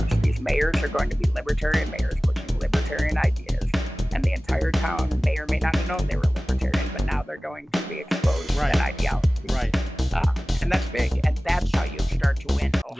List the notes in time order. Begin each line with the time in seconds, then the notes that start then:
0.11 A1, closed hi-hat, mid tom
0.24 kick, closed hi-hat
0.36 closed hi-hat
0.49 E1, closed hi-hat
0.61 E1, closed hi-hat
0.74 kick, snare, closed hi-hat
0.86 closed hi-hat
0.99 E1, closed hi-hat
1.11 E1, closed hi-hat
1.24 kick, closed hi-hat
1.36 closed hi-hat
1.49 E1, closed hi-hat
1.61 E1, closed hi-hat
1.74 kick, snare, closed hi-hat
1.86 closed hi-hat
1.99 B1, closed hi-hat
2.11 D1, closed hi-hat
2.24 kick, closed hi-hat
2.36 snare, closed hi-hat
2.49 E1, closed hi-hat
2.61 E1, closed hi-hat
2.74 kick, snare, closed hi-hat
2.86 closed hi-hat
2.99 B1, closed hi-hat
3.11 B1, closed hi-hat
3.24 kick, closed hi-hat
3.36 closed hi-hat
3.49 E1, closed hi-hat
3.61 E1, closed hi-hat
3.74 kick, snare, closed hi-hat
3.86 closed hi-hat
3.99 E1, closed hi-hat
4.11 E1, closed hi-hat
4.24 kick, closed hi-hat
4.36 closed hi-hat
4.49 C2, closed hi-hat
4.61 C2, closed hi-hat
4.74 kick, snare, closed hi-hat
4.86 closed hi-hat
4.99 C2, closed hi-hat
5.11 C2, closed hi-hat
5.24 kick, closed hi-hat
5.36 closed hi-hat
5.49 C2, closed hi-hat
5.61 C2, closed hi-hat
5.74 kick, snare, closed hi-hat
5.86 closed hi-hat
5.99 G1, closed hi-hat
6.11 G1, closed hi-hat
6.24 kick, closed hi-hat
6.36 snare, closed hi-hat
6.49 C2, closed hi-hat
6.61 C2, closed hi-hat
6.74 kick, snare, closed hi-hat
6.86 closed hi-hat
6.99 G1, closed hi-hat
7.11 G1, closed hi-hat
7.74 snare
8.11 snare
8.24 kick, closed hi-hat, crash
8.36 closed hi-hat
8.49 F1, open hi-hat
8.61 F1, closed hi-hat
8.74 kick, snare, closed hi-hat
8.86 closed hi-hat
8.99 F1, open hi-hat
9.11 F1, closed hi-hat
9.24 kick, closed hi-hat
9.36 closed hi-hat
9.49 F1, open hi-hat
9.61 F1, closed hi-hat
9.74 kick, snare, closed hi-hat
9.86 closed hi-hat
9.99 C2, open hi-hat
10.11 D#1, closed hi-hat
10.24 kick, closed hi-hat
10.36 snare, closed hi-hat
10.49 F1, open hi-hat
10.61 F1, closed hi-hat
10.74 kick, snare, closed hi-hat
10.86 closed hi-hat
10.99 C2, open hi-hat
11.11 C2, closed hi-hat
11.24 kick, closed hi-hat
11.36 closed hi-hat
11.49 F1, open hi-hat
11.61 F1, closed hi-hat
11.74 kick, snare, closed hi-hat
11.86 closed hi-hat
11.99 F1, open hi-hat
12.11 F1, closed hi-hat
12.24 kick, closed hi-hat
12.36 closed hi-hat
12.49 C#2, open hi-hat
12.61 C#2, closed hi-hat
12.74 kick, snare, closed hi-hat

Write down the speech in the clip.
us. These mayors are going to be libertarian mayors pushing libertarian ideas and the entire town may or may not have known they were libertarian but now they're going to be exposed right. to that ideology. Right. Um, and that's big. And that's how you'll start to win Ohio.